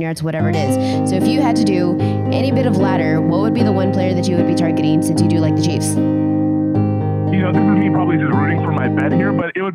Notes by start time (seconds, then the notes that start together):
0.39 G#2 F4
0.53 G4
0.67 C4
0.93 D#3
1.20 C4 D#4 G4
1.99 G#2 G4
2.25 C4
2.51 D#3
2.79 C4 D#4 G4
3.57 G#2 D#3 C4 D#4 G4
3.84 D#3
4.11 D#4
4.37 C4 D#4 G4
5.16 G#2 G4
5.43 D#3
5.70 D#4
5.96 C4 D#4 G4
6.74 G#2 G4
7.00 D#3
7.27 D#4
7.53 C4 D#4 G4
8.32 G#2 G4
8.57 D#3
8.84 D#4
9.11 C4 D#4 G4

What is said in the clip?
yards, whatever it is. So if you had to do any bit of ladder, what would be the one player that you would be targeting since you do like the Chiefs? You know, this is me probably just rooting for my bet here, but it would